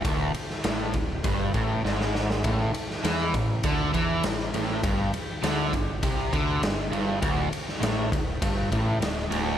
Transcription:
<<
  \new Staff \with { instrumentName = "Overdriven electric guitar" } { \clef bass \time 4/4 \key a \dorian \tempo 4 = 100 d,8 r8 a,8 d,8 g,8 a,8 gis,4 | a,8 r8 e8 a,8 d8 e8 a,8 a,8 | g,8 r8 d8 g,8 c8 d8 g,8 g,8 | d,8 r8 a,8 d,8 g,8 a,8 d,8 d,8 | }
  \new Staff \with { instrumentName = "Picked electric bass" } { \clef bass \time 4/4 \key a \dorian d,,8 r8 a,,8 d,,8 g,,8 a,,8 gis,,4 | a,,8 r8 e,8 a,,8 d,8 e,8 a,,8 a,,8 | g,,8 r8 d,8 g,,8 c,8 d,8 g,,8 g,,8 | d,,8 r8 a,,8 d,,8 g,,8 a,,8 d,,8 d,,8 | }
  \new DrumStaff \with { instrumentName = "Drums" } \drummode { \time 4/4 <bd cymr>8 cymr16 sn16 <cymr sn>8 <bd cymr>8 <bd cymr>8 <bd cymr>8 sn16 sn16 sn16 sn16 | <bd cymr>8 cymr16 sn16 <cymr sn>8 <bd cymr>8 <bd cymr>8 <bd cymr>8 <cymr sn>16 sn16 cymr8 | <bd cymr>8 cymr8 <cymr sn>8 <bd cymr>8 <bd cymr>8 <bd cymr>8 <cymr sn>8 cymr8 | <bd cymr>8 cymr16 sn16 <cymr sn>8 <bd cymr>8 <bd cymr>8 <bd cymr>8 <cymr sn>16 sn16 cymr8 | }
>>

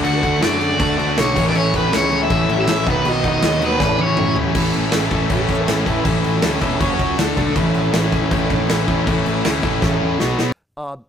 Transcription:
<<
  \new Staff \with { instrumentName = "Overdriven electric guitar" } { \time 4/4 \key a \major \tempo 4 = 160 fis''4 d''2 cis''8. d''16 | cis''8 b'8 cis''8. e''4 e''8. b'8 | dis''8 dis''4 b'8 b'8 cis''4 r8 | r1 |
r1 | r1 | r1 | }
  \new Staff \with { instrumentName = "Distorted electric guitar" } { \time 4/4 \key a \major <d a d' fis' a'>8 <d a d' fis' a'>8 <d a d' fis' a'>8 <d a d' fis' a'>8 <d a d' fis' a'>8 <d a d' fis' a'>8 <d a d' fis' a'>8 <a, e a cis' e' a'>8 | <a, e a cis' e' a'>8 <a, e a cis' e' a'>8 <a, e a cis' e' a'>8 <a, e a cis' e' a'>8 <a, e a cis' e' a'>8 <a, e a cis' e' a'>8 <a, e a cis' e' a'>8 <b, dis fis b fis'>8 | <b, dis fis b fis'>8 <b, dis fis b fis'>8 <b, dis fis b fis'>8 <b, dis fis b fis'>8 <a, e a cis' e'>8 <a, e a cis' e'>8 <a, e a cis' e'>8 <a, e a cis' e'>8 | <a, e a cis' e' a'>4 <a, e a cis' e' a'>8 <a, e a cis' e' a'>8 <a, e a cis' e' a'>4 <a, e a cis' e' a'>8 <a, e a cis' e' a'>8 |
<a, e a cis' e' a'>4 <a, e a cis' e' a'>8 <a, e a cis' e' a'>8 <fis cis' fis' cis''>4 <d a d' a'>8 <d a d' a'>8 | <a, e a cis' e' a'>4 <a, e a cis' e' a'>8 <a, e a cis' e' a'>8 <a, e a cis' e' a'>4 <a, e a cis' e' a'>8 <a, e a cis' e' a'>8 | <a, e a cis' e' a'>4 <a, e a cis' e' a'>8 <a, e a cis' e' a'>8 <a, e a cis' e' a'>4 <b, fis b fis'>8 <b, fis b fis'>8 | }
  \new Staff \with { instrumentName = "Distorted electric guitar" } { \time 4/4 \key a \major <d a d' fis'>8 <d a d' fis'>8 <d a d' fis'>8 <d a d' fis'>8 <d a d' fis'>8 <d a d' fis'>8 <d a d' fis'>8 <a, e a cis' e'>8 | <a, e a cis' e'>8 <a, e a cis' e'>8 <a, e a cis' e'>8 <a, e a cis' e'>8 <a, e a cis' e'>8 <a, e a cis' e'>8 <a, e a cis' e'>8 <b, dis fis b dis'>8 | <b, dis fis b dis'>8 <b, dis fis b dis'>8 <b, dis fis b dis'>8 <b, dis fis b dis'>8 <a, e a cis' e'>8 <a, e a cis' e'>8 <a, e a cis' e'>8 <a, e a cis' e'>8 | <a, e a cis' e' a'>4 <a, e a cis' e' a'>8 <a, e a cis' e' a'>8 <a, e a cis' e' a'>4 <a, e a cis' e' a'>8 <a, e a cis' e' a'>8 |
<a, e a cis' e' a'>4 <a, e a cis' e' a'>8 <a, e a cis' e' a'>8 <fis cis' fis' cis''>4 <d a d' a'>8 <d a d' a'>8 | <a, e a cis' e'>4 <a, e a cis' e'>8 <a, e a cis' e'>8 <a, e a cis' e'>4 <a, e a cis' e'>8 <a, e a cis' e'>8 | <a, e a cis' e'>4 <a, e a cis' e'>8 <a, e a cis' e'>8 <a, e a cis' e'>4 <b, fis b fis'>8 <b, fis b fis'>8 | }
  \new Staff \with { instrumentName = "Picked electric bass" } { \clef bass \time 4/4 \key a \major d,8 d,8 fis,4 d,8 d,8 b,,8 a,,8 | a,,8 a,,8 cis,4 a,,8 a,,8 a,,8 b,,8 | b,,8 b,,8 dis,4 a,,8 a,,8 a,,8 a,,8 | a,,8 a,,8 a,,8 a,,8 a,,8 a,8 a,,8 a,,8 |
a,,8 a,,8 d,8 e,,8 fis,,8 cis,8 d,8 b,,8 | a,,8 a,,8 a,,8 a,,8 a,,8 a,8 a,,8 a,,8 | a,,8 a,,8 d,8 a,,8 a,,8 e,8 b,,8 b,8 | }
  \new DrumStaff \with { instrumentName = "Drums" } \drummode { \time 4/4 cymc8 <cymc bd>8 <cymc sn>8 cymc8 <cymc bd>8 cymc8 <cymc sn>8 <cymc bd>8 | cymc8 <cymc bd>8 <cymc sn>8 cymc8 <cymc bd>8 cymc8 <cymc sn>8 <cymc bd>8 | cymc8 <cymc bd>8 <cymc sn>8 cymc8 <bd sn>8 tommh8 toml8 tomfh8 | <cymc bd>8 cymc8 <cymc sn>8 <cymc bd>8 <cymc bd>8 <cymc bd>8 <cymc sn>8 <cymc bd>8 |
<cymc bd>8 cymc8 <cymc sn>8 <cymc bd>8 <cymc bd>8 <cymc bd>8 <cymc sn>8 <cymc bd>8 | <cymc bd>8 cymc8 <cymc sn>8 <cymc bd>8 <cymc bd>8 <cymc bd>8 <cymc sn>8 <cymc bd>8 | <cymc bd>8 cymc8 <cymc sn>8 <cymc bd>8 <bd sn>4 sn8 sn8 | }
>>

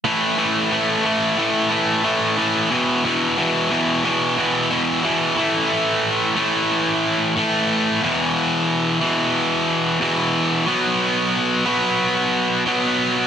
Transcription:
\new Staff \with { instrumentName = "Distorted electric guitar" } { \clef bass \time 4/4 \key e \minor \tempo 4 = 90 <a, e a>8 <a, e a>8 <a, e a>8 <a, e a>8 <a, e a>8 <a, e a>8 <a, e a>8 <a, e a>8 | <e, b, e>8 <e, b, e>8 <e, b, e>8 <e, b, e>8 <e, b, e>8 <e, b, e>8 <e, b, e>8 <e, b, e>8 | <a, e a>4. <a, e a>4. <a, e a>4 | <e, b, e>4. <e, b, e>4. <e, b, e>4 |
<b, fis b>4. <b, fis b>4. <b, fis b>4 | }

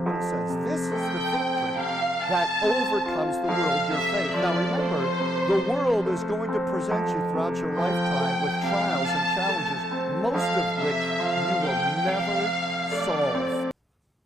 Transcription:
<<
  \new Staff \with { instrumentName = "Violin section" } { \time 4/4 \key f \major \tempo 4 = 70 r4 g''4 f''8 a''4 r8 | f''8 e''8 d''8 c''4. r4 | r4 g''4 f''8 a''4 r8 | f''8 e''8 f''8 g''8 f''4 d''8. r16 | }
  \new Staff \with { instrumentName = "Grand piano" } { \clef bass \time 4/4 \key f \major f,8 c8 a8 c'8 c4 c'8 f'8 | f,8 c8 f8 a8 c4 a8 c'8 | f,8 c8 f8 a8 c4 a8 c'8 | f,8 c8 f8 a8 c4 a8 c'8 | }
>>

